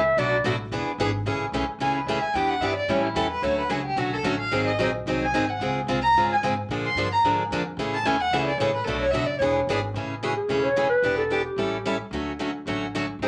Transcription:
Already playing: C#2 E5
0.17 B1 B2 F#3 A3 D4 F#4 D5
0.44 A1 B2 F#3 A3 D4 F#4
0.71 E1 E3 B3 D4 G#4
0.86 muted upright bass stroke
0.98 G#1 E3 B3 D4 G#4
1.26 A1 C#3 E3 A3 C#4 G#4
1.52 B1 C#3 E3 A3 C#4 G#4
1.67 muted upright bass stroke
1.78 C#2 C#3 E3 A3 C#4 G#4 G#5
1.95 B4
2.06 D2 C#3 E3 A3 C#4 G#4 E5
2.21 G#5, muted upright bass stroke
2.34 E2 E3 B3 D4 G4 G5
2.49 F#5
2.60 G2 E3 B3 D4 G4 E5
2.76 D5
2.88 A2 E3 G3 C#4 E4 A4 C#5
3.04 E4
3.15 E2 E3 G3 C#4 E4 G4 A4
3.30 B4
3.42 D2 D3 F#3 A3 C#4 F#4 C#5
3.58 B4
3.69 C#2 D3 F#3 A3 C#4 F#4 G#4
3.85 G4
3.96 B1 D3 F#3 A3 C#4 F#4
4.13 A4
4.23 A1 D3 F#3 A3 C#4 F#4
4.39 F5
4.51 G#1 D#3 F#3 C4 D#4 G#4
4.66 D#5
4.78 A#1 D#3 F#3 C4 D#4 G#4
5.06 C2 D#3 F#3 C4 D#4 G#4
5.23 G#5
5.33 G#1 D#3 F#3 C4 D#4 G#4
5.49 F#5
5.60 C#2 C#3 G#3 C4 F4 G#4
5.87 C2 C#3 G#3 C4 F4 G#4
6.02 A#5
6.14 G2 C#3 G#3 C4 F4 G#4
6.33 G#5
6.42 G#2 C#3 G#3 C4 F4 G#4
6.68 A#2 D3 F3 A#3 D4 G#4
6.86 C6
6.95 G2 D3 F3 A#3 D4 G#4
7.12 A#5
7.23 G#2 D3 F3 A#3 D4 G#4
7.51 F2 D3 F3 A#3 D4 G#4
7.77 A2 C#3 E3 A3 C#4 G#4
7.94 A5
8.04 E2 C#3 E3 A3 C#4 G#4 G#5
8.21 F#5
8.31 C#2 C#3 E3 A3 C#4 G#4 E5
8.47 D5
8.58 A1 C#3 E3 A3 C#4 G#4 C#5
8.75 B4
8.85 B1 B2 F#3 A3 D4 F#4 A4
8.99 C#5
9.11 F#1 B2 F#3 A3 D4 F#4 E5
9.26 D5
9.39 E1 E3 B3 D4 G#4 C#5
9.67 G#1 E3 B3 D4 G#4
9.94 A1 C#3 E3 A3 C#4 G#4
10.23 C#3 E3 A3 C#4 F#4 G#4
10.37 G#4
10.48 E1 C#3 E3 A3 C#4 G#4
10.63 C#5
10.76 C#3 E3 A3 C#4 G#4
10.90 B4
11.02 E1 E3 B3 D4 G4
11.17 A4
11.30 E3 B3 D4 G4
11.44 G4
11.56 A1 E3 G3 C#4 E4 A4
11.85 E3 G3 C#4 E4 A4
12.11 D2 D3 F#3 A3 C#4 F#4
12.39 D3 F#3 A3 C#4 F#4
12.66 A1 D3 F#3 A3 C#4 F#4
12.95 D3 F#3 A3 C#4 F#4
13.19 G#1 D#3 F#3 C4 D#4
13.23 G#4

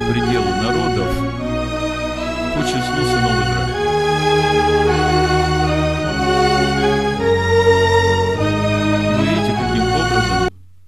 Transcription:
Already playing: A#1 A#2 G#4 G#5 G#6
0.24 F#4 F#5 F#6
1.01 C#4 C#5 C#6
1.41 B1 B2 D#4 D#5 D#6
2.20 E4 E5 E6
2.59 F#4 F#5 F#6
3.73 D#2 D#3 G#4 G#5 G#6
4.91 F#4 F#5 F#6
5.68 D#4 D#5 D#6
6.06 C#2 C#3 F#4 F#5 F#6
6.81 G#4 G#5 G#6
7.20 F#1 F#2 A#4 A#5 A#6
8.38 G#1 G#2 D#4 D#5 D#6
9.17 E4 E5 E6
9.37 G#4 G#5 G#6
9.56 A#1 A#2 F#4 F#5 F#6

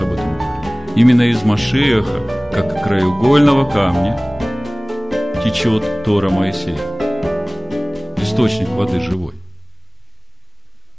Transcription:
Already playing: B1 B2 D#3 A3 C#4 D#4 G#4 A4 C#5
0.16 A3 D#4 G#4 F#5, snare
0.39 A5, kick, snare
0.63 E2 E3 G#3 C#4 F#4 G#5, kick, cross-stick, snare
0.87 F#3 G#3 C#4, snare
1.10 snare
1.34 G#3 C#4 F#4, kick, cross-stick, snare
1.57 B1 B2, kick, snare
1.82 A#4, snare
2.05 G#3 C#4 F#4 B4, cross-stick, snare
2.28 D5, kick, snare
2.51 F2 D#3 F3 G3 A3 D#4 A4 D5 D#5, kick, snare
2.75 G5, snare
2.99 B5, cross-stick, snare
3.23 D#3 G3 A3 D4 D#4 A4 D5 G#5, kick, snare
3.46 C2 C3 A5, kick, snare
3.70 G5, cross-stick, snare
3.93 D#4 A4 D5 F5, snare
4.16 E5, kick, snare
4.40 A#1 A#3 C4 D4 A4 C5 D5, kick, cross-stick, snare
4.64 F4, snare
4.87 A4, snare
5.11 D4 A4 C5, kick, cross-stick, snare
5.34 F2 F3 D5, kick, snare
5.57 A4, snare
5.81 D4 A4 C5, cross-stick, snare
6.05 kick, snare
6.28 D2 D3 F3 C4 E4 F5, kick, snare
6.53 A4, snare
6.76 C5, cross-stick, snare
6.99 B3 D4 G#4 E5, kick, snare
7.22 E2 E3 F#3 G#3 D4 D5, kick, snare
7.47 cross-stick, snare
7.70 B3 D4 G#4, snare
7.93 kick, snare
8.17 A1 A2 F#3 A3 C#4 E4, kick, cross-stick, snare
8.40 snare
8.64 F#3 C#4 E4, snare
8.68 B3
8.87 kick, cross-stick, snare
9.10 E2 E3, kick, snare

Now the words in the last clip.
об этом говорили. Именно из Машиаха, как краеугольного камня, течет Тора Моисея– источник воды живой.